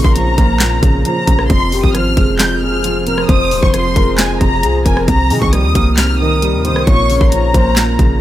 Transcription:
0.00 0.59 A#2 loud
0.00 0.81 C#3 medium
0.00 1.48 C#4 medium
0.00 5.04 F4 medium
0.00 1.46 A#4 medium
0.04 0.37 A#1 loud
0.04 0.15 C6 medium
0.04 kick medium
0.15 1.04 F3 medium
0.15 1.01 A#5 medium
0.15 closed hi-hat medium
0.38 0.81 A#1 loud
0.38 1.50 A#3 medium
0.38 kick loud
0.38 closed hi-hat medium
0.60 1.50 A#2 medium
0.60 snare loud
0.60 clap medium
0.60 closed hi-hat loud
0.83 1.04 A#1 loud
0.83 1.26 C#3 medium
0.83 kick loud
0.83 closed hi-hat medium
1.05 1.50 F3 medium
1.05 1.47 A#5 medium
1.05 closed hi-hat medium
1.27 1.49 A#1 loud
1.27 1.50 C#3 medium
1.27 kick medium
1.27 closed hi-hat medium
1.39 cross-stick loud
1.50 1.82 F1 loud
1.50 2.38 F2 loud
1.50 5.04 F3 medium
1.50 5.04 G#4 medium
1.50 5.04 C5 medium
1.50 1.81 C6 loud
1.50 kick loud
1.50 closed hi-hat medium
1.72 2.60 C3 medium
1.72 1.94 G4 medium
1.72 open hi-hat medium
1.83 2.16 G#1 loud
1.83 1.94 D#6 medium
1.83 kick medium
1.95 2.83 F3 medium
1.95 2.37 F6 medium
1.95 cross-stick medium
1.95 closed hi-hat medium
2.17 3.25 F1 loud
2.17 3.29 G#3 medium
2.17 kick loud
2.17 closed hi-hat medium
2.39 3.27 F2 loud
2.39 2.61 G6 medium
2.39 snare loud
2.39 clap medium
2.39 closed hi-hat medium
2.62 3.05 C3 medium
2.62 3.04 G#4 medium
2.62 3.04 F6 medium
2.84 3.72 F3 medium
2.84 closed hi-hat medium
3.06 3.50 C3 medium
3.06 3.28 A#4 medium
3.06 3.28 F6 medium
3.06 closed hi-hat medium
3.18 cross-stick loud
3.29 3.53 F1 loud
3.29 4.17 F2 loud
3.29 3.92 C5 loud
3.29 3.61 D#6 loud
3.29 kick loud
3.29 closed hi-hat medium
3.51 3.62 D#1 loud
3.51 4.39 C3 medium
3.51 open hi-hat medium
3.62 3.95 F1 loud
3.62 3.73 C#6 medium
3.62 kick medium
3.74 4.62 F3 medium
3.74 4.16 C6 medium
3.74 cross-stick medium
3.74 closed hi-hat medium
3.96 4.39 F1 loud
3.96 5.08 G#3 medium
3.96 4.17 A#4 medium
3.96 kick medium
3.96 closed hi-hat medium
4.18 5.08 F2 medium
4.18 4.40 G#5 medium
4.18 snare loud
4.18 clap medium
4.18 closed hi-hat medium
4.41 4.65 F1 loud
4.41 4.84 C3 medium
4.41 4.83 A#5 loud
4.41 kick loud
4.41 closed hi-hat medium
4.63 4.85 C2 loud
4.63 5.08 F3 medium
4.63 4.85 G#4 medium
4.63 closed hi-hat medium
4.86 5.07 F1 loud
4.86 5.07 C3 medium
4.86 5.07 A#4 medium
4.86 5.07 G#5 medium
4.86 kick medium
4.86 closed hi-hat medium
4.97 cross-stick loud
5.08 5.32 C2 loud
5.08 5.96 C3 loud
5.08 6.85 C3 medium
5.08 6.85 C4 medium
5.08 6.85 D#4 medium
5.08 8.20 A#4 medium
5.08 5.40 A#5 loud
5.08 kick loud
5.08 closed hi-hat medium
5.30 5.41 C3 loud
5.30 6.18 D#3 medium
5.30 5.52 G#4 medium
5.30 open hi-hat medium
5.42 5.65 C2 loud
5.42 5.52 C#6 medium
5.42 kick medium
5.53 6.41 G3 loud
5.53 5.95 D#6 medium
5.53 cross-stick medium
5.53 closed hi-hat medium
5.64 5.75 D#2 loud
5.75 6.55 C2 loud
5.75 6.87 A#3 medium
5.75 kick medium
5.75 closed hi-hat medium
5.97 6.87 C3 loud
5.97 6.19 F6 medium
5.97 snare loud
5.97 clap medium
5.97 closed hi-hat medium
6.20 6.63 D#3 medium
6.20 6.62 A#4 medium
6.20 6.62 D#6 medium
6.42 6.87 G3 medium
6.42 closed hi-hat medium
6.54 6.72 D#2 loud
6.65 6.87 D#3 medium
6.65 6.86 C5 medium
6.65 6.86 D#6 medium
6.65 closed hi-hat medium
6.70 6.86 C2 loud
6.76 cross-stick loud
6.87 7.19 A#1 loud
6.87 7.75 A#2 loud
6.87 8.20 C#4 medium
6.87 8.20 F4 medium
6.87 7.50 C#5 loud
6.87 7.19 C#6 loud
6.87 kick loud
6.87 closed hi-hat medium
7.09 7.98 C#3 medium
7.09 open hi-hat medium
7.21 7.53 A#1 loud
7.21 7.31 C6 medium
7.21 kick loud
7.32 8.20 F3 medium
7.32 8.17 A#5 medium
7.32 closed hi-hat medium
7.54 7.97 A#1 loud
7.54 8.20 A#3 medium
7.54 7.75 C5 medium
7.54 kick loud
7.54 closed hi-hat medium
7.76 8.20 A#2 medium
7.76 snare loud
7.76 clap medium
7.76 closed hi-hat medium
7.99 8.20 A#1 loud
7.99 8.20 C#3 medium
7.99 kick medium
7.99 closed hi-hat medium

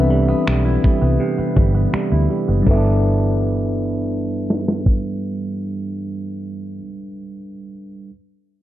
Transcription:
0.00 0.32 C2 loud
0.00 2.62 E3 medium
0.00 0.28 B3 medium
0.00 2.62 C4 medium
0.00 2.63 D4 medium
0.00 2.68 A4 medium
0.00 2.63 B4 medium
0.00 2.67 E5 medium
0.10 0.47 G3 medium
0.29 1.01 B3 medium
0.47 0.76 B1 medium
0.47 0.83 G3 medium
0.47 finger snap loud
0.65 2.11 E4 medium
0.84 1.56 G3 medium
0.84 kick loud
1.02 1.17 C2 medium
1.02 1.38 B3 medium
1.20 2.74 C3 medium
1.38 1.74 B3 medium
1.38 muted fingered electric bass stroke soft
1.56 1.86 G1 medium
1.56 1.93 G3 medium
1.56 kick medium
1.75 2.48 B3 medium
1.93 2.30 G3 medium
1.93 finger snap loud
1.93 muted fingered electric bass stroke soft
2.12 2.26 D2 medium
2.12 2.76 E4 medium
2.30 2.67 G3 medium
2.48 2.63 F#1 medium
2.48 2.72 B3 medium
2.62 6.79 G2 medium
2.62 6.77 G3 medium
2.66 6.79 G1 loud
2.66 6.85 E3 medium
2.66 6.79 D4 medium
2.66 6.81 A4 medium
2.66 6.82 B4 medium
2.66 kick medium
2.66 crash medium
2.71 6.89 B3 medium
2.71 6.84 E5 medium
2.77 6.93 D4 medium
4.50 snare medium
4.68 snare medium
4.86 kick medium

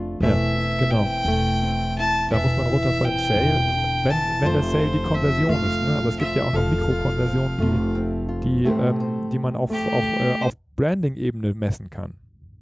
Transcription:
0.00 0.17 F1 medium
0.00 0.18 F3 medium
0.00 0.23 A3 medium
0.00 0.18 D4 soft
0.00 0.18 F4 medium
0.00 0.25 A4 medium
0.20 1.22 E1 medium
0.20 2.28 E3 medium
0.20 1.27 A3 soft
0.20 0.92 C4 medium
0.20 0.93 E5 medium
0.25 0.57 E4 medium
0.25 2.30 B4 medium
0.58 1.28 E4 medium
0.91 1.62 C4 medium
0.91 1.97 G5 loud
1.25 2.27 E1 medium
1.25 2.35 A3 medium
1.25 1.97 E4 medium
1.62 3.04 C4 soft
1.98 2.67 E4 medium
1.98 2.30 A5 medium
2.31 3.32 E1 medium
2.31 3.72 E3 medium
2.31 4.39 B4 medium
2.31 3.06 E5 medium
2.68 4.43 E4 soft
3.04 4.45 C4 medium
3.04 4.12 G5 loud
3.36 4.38 E1 medium
3.36 3.73 C3 medium
3.74 4.08 D3 medium
4.08 4.43 E3 medium
4.08 4.47 A5 medium
4.42 5.44 F1 medium
4.42 6.49 F3 medium
4.42 5.48 A3 medium
4.42 5.15 C4 medium
4.42 4.79 F4 medium
4.42 5.16 C5 medium
4.47 6.54 A4 medium
4.80 5.49 F4 medium
5.15 5.83 C4 medium
5.15 5.49 E5 medium
5.48 6.50 F1 medium
5.48 7.60 A3 medium
5.48 6.19 F4 medium
5.48 6.15 F5 medium
5.83 7.24 C4 medium
6.19 6.50 F4 medium
6.19 6.56 E5 medium
6.53 7.55 F1 medium
6.53 8.60 F3 medium
6.53 8.67 A4 medium
6.53 7.95 F5 medium
6.90 7.60 F4 medium
7.26 7.94 C4 medium
7.58 8.60 F1 medium
7.58 8.61 A3 medium
7.58 8.27 F4 medium
7.95 8.65 C4 medium
8.29 8.60 F4 medium
8.64 10.50 A2 medium
8.64 9.69 A3 medium
8.64 10.50 C4 medium
8.64 10.41 G4 medium
8.64 9.00 C5 medium
9.00 10.50 C5 medium
9.70 10.50 A3 medium
9.70 10.43 G4 medium
10.41 10.50 G4 soft
10.41 10.50 C5 medium

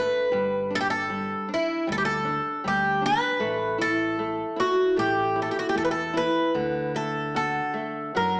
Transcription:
0.00 0.30 A3 medium
0.00 0.75 B4 medium
0.32 1.34 G1 medium
0.32 1.09 G3 medium
0.71 1.09 D4 soft
0.75 0.80 A4 medium
0.81 0.86 G4 medium
0.90 1.48 A4 medium
1.10 1.48 G3 soft
1.49 1.86 D4 medium
1.54 1.87 E4 medium
1.87 2.38 D2 loud
1.87 2.24 G3 medium
1.92 1.97 A4 medium
1.98 2.03 G4 medium
2.05 2.67 A4 medium
2.25 2.63 D4 medium
2.64 3.15 D2 medium
2.64 3.01 G3 medium
2.64 3.05 G4 medium
3.02 3.39 D4 soft
3.06 3.77 B4 loud
3.40 4.43 A1 medium
3.40 4.18 A3 medium
3.78 4.16 E4 soft
3.78 4.59 A4 medium
4.19 4.56 A3 medium
4.56 4.95 E4 medium
4.56 4.95 F#4 medium
4.96 5.48 A1 loud
4.96 5.73 A3 medium
4.96 5.42 G4 medium
5.36 5.74 E4 medium
5.42 5.50 A4 medium
5.51 5.59 G4 medium
5.59 5.67 F#4 medium
5.69 5.77 G4 medium
5.74 6.27 E2 medium
5.74 6.13 A3 medium
5.74 5.83 A4 medium
5.85 5.90 B4 medium
5.91 6.17 A4 medium
6.14 6.53 E4 medium
6.14 6.92 B4 medium
6.54 7.60 D2 medium
6.54 8.11 D3 medium
6.95 7.33 A3 soft
6.95 7.35 A4 medium
7.35 7.74 F#4 soft
7.35 8.12 A4 medium
7.74 8.14 A3 medium
8.15 8.39 F#2 medium
8.15 8.39 F#3 medium
8.15 8.39 A#4 medium

